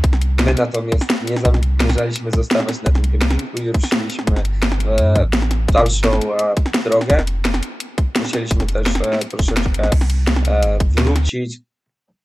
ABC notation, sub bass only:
X:1
M:4/4
L:1/16
Q:1/4=170
K:Gmix
V:1 name="Sub bass" clef=bass
C,,6 z8 z2 | C,,6 z8 z2 | C,,6 z8 z2 | G,,,8 G,,3 A,,,4- A,,, |
G,,,6 z8 z2 | F,,,6 z8 z2 | F,,,6 z4 F,,,4 A,,,2 | C,,8 G,,,3 D,,4- D,, |]